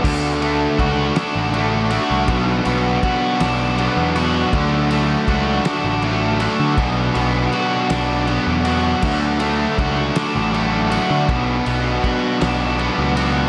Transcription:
<<
  \new Staff \with { instrumentName = "Distorted electric guitar" } { \time 6/8 \key d \major \tempo 4. = 53 <d a d' fis'>8 <a d' fis'>8 <d a d' fis'>8 <a d' fis'>8 <d a d' fis'>8 <a d' fis'>8 | <b, fis b d' fis'>8 <b d' fis'>8 <fis b d' fis'>8 <b d' fis'>8 <fis b d' fis'>8 <b d' fis'>8 | <d fis a d' fis'>8 <a d' fis'>8 <fis a d' fis'>8 <a d' fis'>8 <fis a d' fis'>8 <a d' fis'>8 | <b, fis b d' fis'>8 <b d' fis'>8 <fis b d' fis'>8 <b d' fis'>8 <fis b d' fis'>8 <b d' fis'>8 |
<d fis a d' fis'>8 <a d' fis'>8 <fis a d' fis'>8 <a d' fis'>8 <fis a d' fis'>8 <a d' fis'>8 | <b, fis b d' fis'>8 <b d' fis'>8 <fis b d' fis'>8 <b d' fis'>8 <fis b d' fis'>8 <b d' fis'>8 | }
  \new Staff \with { instrumentName = "Overdriven electric guitar" } { \time 6/8 \key d \major d8 a8 fis'8 d'8 a8 fis'8 | b,8 b8 fis'8 d'8 b8 fis'8 | d8 a8 fis'8 d'8 a8 fis'8 | b,8 b8 fis'8 d'8 b8 fis'8 |
d8 a8 fis'8 d'8 a8 fis'8 | b,8 b8 fis'8 d'8 b8 fis'8 | }
  \new Staff \with { instrumentName = "Picked electric bass" } { \clef bass \time 6/8 \key d \major d,4 cis,8 r16 a,,4 c,16 | b,,8 b,,8 r8 b,,8. e,8. | d,4 cis,8 r16 a,,4 d16 | b,,8 b,,8 r8 b,,8. e,8. |
d,4 cis,8 r16 a,,4 d16 | b,,8 b,,8 r8 b,,8. cis,8. | }
  \new DrumStaff \with { instrumentName = "Drums" } \drummode { \time 6/8 <cymc bd>8 cymr8 <bd cymr>8 <cymr sn>8 cymr8 cymr8 | <bd cymr>8 cymr8 <bd cymr>8 <cymr sn>8 cymr8 cymr8 | <bd cymr>8 cymr8 <bd cymr>8 <cymr sn>8 cymr8 cymr8 | <bd cymr>8 cymr8 cymr8 <cymr sn>8 cymr8 cymr8 |
<cymc bd>8 cymr8 <bd cymr>8 <cymr sn>8 cymr8 cymr8 | <bd cymr>8 cymr8 <bd cymr>8 <cymr sn>8 cymr8 cymr8 | }
>>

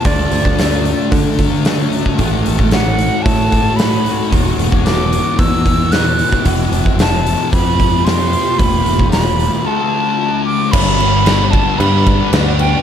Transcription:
<<
  \new Staff \with { instrumentName = "Flute" } { \time 4/4 \key d \lydian \tempo 4 = 112 d''2 r2 | r4 fis''4 a''4 b''4 | r4 d'''4 e'''4 fis'''4 | r4 a''4 b''4 c'''4 |
b''4 b''4 a''4. d'''8 | \key g \lydian b''4. a''8 b''4 r8 g''8 | }
  \new Staff \with { instrumentName = "Ambient pad" } { \time 4/4 \key d \lydian << { <d fis'>1 | cis''1 | gis1 | <a g'>1 |
r1 | \key g \lydian <d'' fis''>1 | } \\ { a1~ | a1 | e'1 | f'1 |
r1 | b'1 | } >> }
  \new Staff \with { instrumentName = "Clean electric guitar" } { \time 4/4 \key d \lydian <d a d' fis'>1 | <a, e a cis' fis'>1 | <e, b, e gis b fis'>1 | <f a c' g'>1 |
<e, b, e gis b fis'>2 <d a c' fis'>2 | \key g \lydian <g b d' fis'>8 <b d' fis'>8 <g b d' fis'>8 <b d' fis'>4. <g b d' fis'>8 <b d' fis'>8 | }
  \new Staff \with { instrumentName = "Distorted electric guitar" } { \clef bass \time 4/4 \key d \lydian <d a d'>2 <d a d'>2 | <a, e a>2 <a, e a>2 | <e, b, e>2 <e, b, e>2 | <f, c f>2 <f, c f>2 |
<e, b, e>2 <d a d'>2 | \key g \lydian <g, d g>8 <d g>8 <g, d g>8 <d g>4 <d g>8 <g, d g>4 | }
  \new Staff \with { instrumentName = "Picked electric bass" } { \clef bass \time 4/4 \key d \lydian d,8 d,4. d2 | a,,8 a,,4. a,2 | e,,8 e,,4. e,2 | f,,8 f,,4. f,2 |
e,,8 e,,4. r2 | \key g \lydian g,,2 g,4 d,4 | }
  \new DrumStaff \with { instrumentName = "Drums" } \drummode { \time 4/4 <hho bd>8 hho16 bd16 <hho sn>8 hho8 <hho bd>8 <hho bd>8 <hho sn>8 hho16 bd16 | <hho bd>8 hho16 bd16 <hho sn>8 hho8 <hho bd>8 <hho bd>8 <hho sn>8 hho8 | <hho bd>8 hho16 bd16 <hho sn>8 hho8 <hho bd>8 <hho bd>8 <hho sn>8 hho16 bd16 | <hho bd>8 hho16 bd16 <hho sn>8 hho8 <hho bd>8 <hho bd>8 <hho sn>8 hho8 |
<hho bd>8 hho16 bd16 <hho sn>8 hho8 r4 r4 | <cymc bd>8 cymc8 <cymc sn>8 <cymc bd>8 cymc8 <cymc bd>8 <cymc sn>8 cymc8 | }
>>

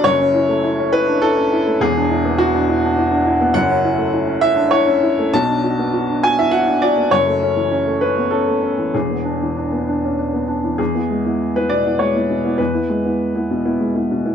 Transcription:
\new Staff \with { instrumentName = "Upright piano" } { \time 3/4 \key e \mixolydian \tempo 4 = 101 << { cis''4. b'8 a'4 | gis'4 fis'4 r4 | fis''4. e''8 cis''4 | a''4. gis''16 e''16 fis''8 d''8 |
cis''4. b'8 a'4 | gis'2 r4 | gis'4~ gis'16 b'16 d''8 cis''4 | b'2~ b'8 r8 | } \\ { <fis,, fis,>16 cis'16 e'16 a16 e'16 cis'16 e'16 d'16 e'16 cis'16 e'16 a16 | <e,, e,>16 d'16 e'16 b16 e'16 d'16 e'16 d'16 e'16 d'16 e'16 b16 | <fis,, fis,>16 cis'16 e'16 a16 e'16 cis'16 e'16 d'16 e'16 cis'16 e'16 a16 | <b,, b,>16 d'16 fis'16 b16 fis'16 d'16 fis'16 e'16 fis'16 d'16 fis'16 b16 |
<fis,, fis,>16 a16 cis'16 e16 cis'16 a16 cis'16 b16 cis'16 a16 cis'16 e16 | <e,, e,>16 b16 d'16 e16 d'16 b16 d'16 cis'16 d'16 b16 d'16 e16 | e,16 <b e'>16 gis16 <b e'>8 <b e'>16 b,16 <b e'>16 gis16 <b e'>16 b,16 <b e'>16 | e,16 <b e'>16 gis16 <b e'>8 <b e'>16 b,16 <b e'>16 gis16 <b e'>16 b,16 <b e'>16 | } >> }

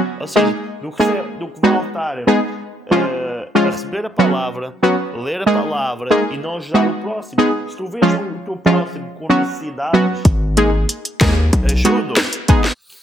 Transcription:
<<
  \new Staff \with { instrumentName = "Synth stab" } { \time 4/4 \key gis \minor \tempo 4 = 94 r8 <gis ais dis' gis'>8 r8 <gis ais dis' gis'>8 r8 <gis b dis' fis'>8 r8 <gis b dis' gis'>8 | r8 <eis gis cis' eis'>8 r8 <eis gis cis' eis'>8 r8 <fis b cis' fis'>8 r8 <fis b cis' fis'>8 | r8 <gis ais dis' gis'>8 r8 <gis ais dis' gis'>8 r8 <gis b dis' fis'>8 r8 <gis b dis' gis'>8 | r8 <eis gis cis' eis'>8 r8 <eis gis cis' eis'>8 r8 <fis b cis' fis'>8 r8 <fis b cis' fis'>8 |
r8 <gis ais dis' gis'>8 r8 <gis ais dis' gis'>8 r8 <gis b dis' fis'>8 r8 <gis b dis' gis'>8 | }
  \new Staff \with { instrumentName = "808-style bass" } { \clef bass \time 4/4 \key gis \minor r1 | r1 | r1 | r1 |
gis,,4 r8 dis,8 b,,8 r4. | }
  \new DrumStaff \with { instrumentName = "Drums" } \drummode { \time 4/4 r4 r4 r4 r4 | r4 r4 r4 r4 | r4 r4 r4 r4 | r4 r4 r4 r4 |
<hh bd>8 hh8 hh16 hh16 <hh bd ss sn>8 <hh bd>16 hh16 hh8 <hh ss sn>16 hh16 <hh bd>16 sn16 | }
>>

